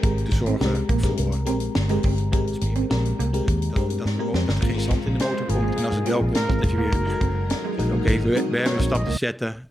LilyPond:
<<
  \new Staff \with { instrumentName = "Flugelhorn" } { \time 4/4 \key aes \major \tempo 4 = 104 r1 | r1 | r4 c''8 aes'4 r8 bes'8 bes'8~ | bes'4. r4. des''8 ees''8 | }
  \new Staff \with { instrumentName = "FM electric piano" } { \time 4/4 \key aes \major <aes c' g' bes'>8. r16 <aes c' g' bes'>8 r16 <aes c' g' bes'>8 r16 <aes c' g' bes'>8 r16 <aes c' g' bes'>8 r16 | <aes c' g' bes'>8. r16 <aes c' g' bes'>8 r16 <aes c' g' bes'>8 r16 <aes c' g' bes'>8 r16 <aes c' g' bes'>8 r16 | <aes c' f' bes'>16 <aes c' f' bes'>4 r16 <aes c' f' bes'>8. r16 <aes c' f' aes'>8 r16 <aes c' f' bes'>8 r16 | <aes ees' ges' bes'>16 <aes ees' ges' a' bes'>4 r16 <aes ees' ges' bes'>8. r16 <aes ees' ges' bes'>8 r16 <aes ees' ges' bes'>8 r16 | }
  \new Staff \with { instrumentName = "String machine" } { \time 4/4 \key aes \major r1 | r1 | <aes c' f'>1 | <ges ees' aes' bes'>1 | }
  \new Staff \with { instrumentName = "Clean electric guitar" } { \time 4/4 \key aes \major aes16 r8 c'16 r8 bes16 r8. c'16 r8 aes16 c'16 r16 | aes16 r8 c'16 r8 bes16 r8. c'16 r8 aes16 c'16 r16 | bes16 r16 c'16 r8 aes16 r16 bes16 r8 c'16 r8 c'16 r16 bes16 | bes16 r16 c'16 r8 aes16 r16 bes16 r8 c'16 r8 c'16 r16 bes16 | }
  \new Staff \with { instrumentName = "Fingered electric bass" } { \clef bass \time 4/4 \key aes \major aes,,8 aes,,8 c,8 bes,,8 c,8 bes,,8 g,,8 g,,8 | aes,,8 aes,,8 bes,,8 c,8 ees,8 g,8 aes,16 r16 f,16 g,,16 | aes,,8. bes,,16 r8 aes,,8 r16 aes,16 r16 bes,,16 r16 aes,,16 f,,16 ees,,16 | ges,,8 ges,,8. r16 bes,,8 aes,,8 r8. bes,,16 bes,,16 c,16 | }
  \new DrumStaff \with { instrumentName = "Drums" } \drummode { \time 4/4 <hh bd>16 hh16 <hh bd sn>16 hh16 sn16 hh16 <hh bd>16 <hh bd sn>16 hh16 hh16 hh16 hh16 sn16 hh16 <hho bd>16 hh16 | <hh bd>16 hh16 hh16 hh16 sn16 hh16 hh16 hh16 <hh bd>16 hh16 <hh bd>16 hh16 sn8 sn16 sn16 | <cymc bd>8 <hh bd sn>8 <hh sn>8 hh8 hh8 hh8 <hh sn>16 bd16 <hh bd>8 | <hh bd>8 <hh bd>8 <hh sn>8 hh8 <hh bd>8 hh8 <hh sn>16 <bd sn>16 hh8 | }
>>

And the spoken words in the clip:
te zorgen voor uh, het smeermiddel. Het, het, dat, dat, de dat er geen zand in de motor komt. En als het wel komt, dat je weer zegt: Oké, okay, we, we hebben een stap te zetten.